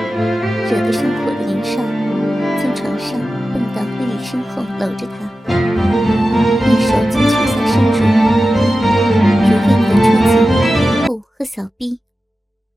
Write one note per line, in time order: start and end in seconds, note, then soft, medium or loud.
0.00 0.12 A2 soft
0.00 0.15 A3 soft
0.00 0.93 A3 soft
0.00 0.93 C4 soft
0.00 0.14 E4 medium
0.00 0.94 F4 soft
0.00 0.15 C5 medium
0.00 0.15 F5 medium
0.14 0.40 A2 soft
0.14 0.24 A2 medium
0.14 0.43 A3 soft
0.14 0.44 F4 medium
0.14 0.43 C5 medium
0.14 0.42 F5 soft
0.42 0.68 A2 soft
0.42 0.52 A2 soft
0.42 0.71 A3 soft
0.42 0.71 G4 medium
0.42 0.70 C5 soft
0.42 0.70 F5 soft
0.70 0.96 A2 soft
0.70 0.79 A2 medium
0.70 0.99 A3 soft
0.70 0.99 F4 medium
0.70 0.98 C5 soft
0.70 0.97 F5 soft
0.93 2.04 A#3 soft
0.93 2.04 D4 soft
0.93 2.05 F4 soft
0.98 3.18 D3 soft
0.98 3.19 D3 medium
0.98 1.50 F3 medium
0.98 1.27 D4 medium
0.98 1.51 A#4 medium
0.98 1.50 F5 medium
1.25 1.56 C4 medium
1.53 2.09 F3 medium
1.53 1.81 A#3 medium
1.53 1.82 A#4 soft
1.53 2.08 F5 medium
1.82 2.09 A3 medium
1.82 2.10 A4 soft
2.06 2.64 G3 medium
2.06 2.18 B3 medium
2.06 3.18 D4 soft
2.06 3.18 F4 soft
2.06 2.65 F5 medium
2.11 2.66 G4 medium
2.39 2.67 E4 medium
2.65 3.21 G3 soft
2.65 2.80 D4 medium
2.65 3.21 G4 soft
2.65 3.22 F5 medium
2.81 2.96 C4 medium
2.95 3.11 D4 medium
3.10 3.24 B3 medium
3.20 5.25 C3 soft
3.20 4.34 G3 medium
3.20 4.31 C4 soft
3.20 4.93 C4 medium
3.20 4.32 F4 soft
3.20 4.34 G4 soft
3.20 4.34 F5 medium
4.33 5.27 G3 soft
4.33 5.44 C4 soft
4.33 5.44 E4 soft
4.33 5.27 G4 medium
4.33 5.29 E5 soft
5.44 5.74 F3 medium
5.44 6.55 A3 medium
5.44 6.56 C4 medium
5.44 6.56 F4 medium
5.49 5.57 F1 medium
5.49 5.57 F2 medium
5.49 5.74 F2 medium
5.49 5.62 C4 medium
5.49 5.57 F4 medium
5.49 5.58 F5 medium
5.63 5.77 A3 medium
5.76 5.85 F1 medium
5.76 6.02 F2 medium
5.76 5.86 F2 medium
5.76 5.82 G3 medium
5.76 5.91 C4 medium
5.76 5.91 G4 medium
5.76 5.90 G5 loud
5.90 6.05 A3 medium
5.90 5.96 A#3 medium
5.90 6.04 A#4 medium
5.90 6.06 A#5 loud
6.04 6.13 F1 medium
6.04 6.30 F2 medium
6.04 6.13 F2 medium
6.04 6.12 A3 medium
6.04 6.18 C4 medium
6.04 6.12 A4 medium
6.04 6.33 A5 loud
6.20 6.33 A3 medium
6.31 6.41 F1 medium
6.31 6.58 F2 medium
6.31 6.41 F2 medium
6.31 6.58 A#3 medium
6.31 6.47 C4 medium
6.31 6.60 A#4 medium
6.31 6.61 A#5 loud
6.47 6.60 A3 medium
6.58 6.68 A1 medium
6.58 6.86 A2 medium
6.58 6.69 A2 medium
6.58 6.74 A3 medium
6.58 7.67 C4 medium
6.58 6.89 C4 medium
6.58 7.67 F4 medium
6.58 6.88 C5 medium
6.58 6.88 C6 loud
6.75 6.89 C4 medium
6.88 6.96 A1 medium
6.88 7.13 A2 medium
6.88 6.96 A2 medium
6.88 7.16 A3 medium
6.88 7.03 A3 medium
6.88 6.97 A4 medium
6.88 6.96 A5 medium
7.02 7.16 C4 medium
7.16 7.24 A1 medium
7.16 7.41 A2 medium
7.16 7.25 A2 medium
7.16 7.29 A3 medium
7.16 7.46 D4 medium
7.16 7.43 D5 medium
7.16 7.43 D6 loud
7.30 7.44 C4 medium
7.43 7.52 A1 medium
7.43 7.69 A2 medium
7.43 7.52 A2 medium
7.43 7.58 A3 medium
7.43 7.58 C4 medium
7.43 7.50 C5 medium
7.43 7.58 C6 medium
7.57 7.71 A3 medium
7.57 7.72 C4 medium
7.57 7.71 A4 medium
7.57 7.72 A5 medium
7.69 7.80 G1 medium
7.69 7.96 G2 medium
7.69 7.80 G2 medium
7.69 7.97 A#3 medium
7.69 9.88 C4 medium
7.69 9.88 E4 medium
7.69 7.99 A#4 medium
7.69 7.80 A#5 loud
7.74 7.86 A#3 medium
7.86 8.00 C4 medium
7.98 8.07 G1 medium
7.98 8.24 G2 medium
7.98 8.07 G2 medium
7.98 8.26 A3 medium
7.98 8.14 A#3 medium
7.98 8.26 A4 medium
7.98 8.27 A5 loud
8.14 8.27 C4 medium
8.26 8.35 G1 medium
8.26 8.34 G2 medium
8.26 8.52 G2 medium
8.26 8.34 A#3 medium
8.26 8.40 A#3 medium
8.26 8.55 A#4 medium
8.26 8.55 A#5 loud
8.42 8.55 C4 medium
8.54 8.63 G1 medium
8.54 8.62 G2 medium
8.54 8.80 G2 medium
8.54 8.69 A#3 medium
8.54 8.84 C4 medium
8.54 8.62 C5 medium
8.54 8.82 C6 loud
8.70 8.83 C4 medium
8.81 8.91 G1 medium
8.81 8.90 G2 medium
8.81 9.08 G2 medium
8.81 9.10 A#3 medium
8.81 8.96 A#3 medium
8.81 9.09 A#4 medium
8.81 9.10 A#5 loud
8.98 9.11 C4 medium
9.09 9.18 G1 medium
9.09 9.35 G2 medium
9.09 9.17 G2 medium
9.09 9.25 A3 medium
9.09 9.24 A#3 medium
9.09 9.23 A4 medium
9.09 9.16 A5 loud
9.23 9.37 F3 medium
9.23 9.39 C4 medium
9.23 9.37 F4 medium
9.23 9.38 F5 medium
9.37 9.45 G1 medium
9.37 9.45 G2 medium
9.37 9.63 G2 medium
9.37 9.67 G3 medium
9.37 9.51 A#3 medium
9.37 9.65 G4 medium
9.37 9.66 G5 loud
9.53 9.66 C4 medium
9.64 9.74 G1 medium
9.64 9.72 G2 medium
9.64 9.90 G2 medium
9.64 9.78 A#3 medium
9.64 9.80 A#3 medium
9.64 9.79 A#4 medium
9.64 9.79 A#5 loud
9.79 9.94 G3 medium
9.79 9.94 C4 medium
9.79 9.93 G4 medium
9.79 9.93 G5 loud
9.88 10.98 A3 medium
9.88 10.99 C4 medium
9.88 11.00 F4 medium
9.93 10.01 F1 medium
9.93 10.18 F2 medium
9.93 10.01 F2 medium
9.93 10.20 A3 loud
9.93 10.06 A3 medium
9.93 10.21 A4 medium
9.93 10.20 A5 loud
10.07 10.21 C4 medium
10.20 10.29 F1 medium
10.20 10.29 F2 medium
10.20 10.46 F2 medium
10.20 10.35 A3 medium
10.20 10.47 A#3 medium
10.20 10.29 A#4 medium
10.20 10.48 A#5 loud
10.35 10.49 C4 medium
10.47 10.57 F1 medium
10.47 10.73 F2 medium
10.47 10.56 F2 medium
10.47 10.62 A3 medium
10.47 10.61 C4 loud
10.47 10.62 C5 medium
10.47 10.62 C6 loud
10.61 10.76 C4 medium
10.61 10.74 E4 medium
10.61 10.76 E5 medium
10.61 10.76 E6 loud
10.75 10.84 F1 medium
10.75 11.01 F2 medium
10.75 10.84 F2 medium
10.75 10.90 A3 medium
10.75 11.05 D4 loud
10.75 11.04 D5 medium
10.75 11.04 D6 loud
10.90 11.04 C4 medium
10.99 11.07 A#3 medium
10.99 11.07 C4 medium
10.99 11.07 G4 medium
11.03 11.07 E2 medium
11.03 11.07 E4 loud
11.03 11.07 E5 loud
11.03 11.07 E6 loud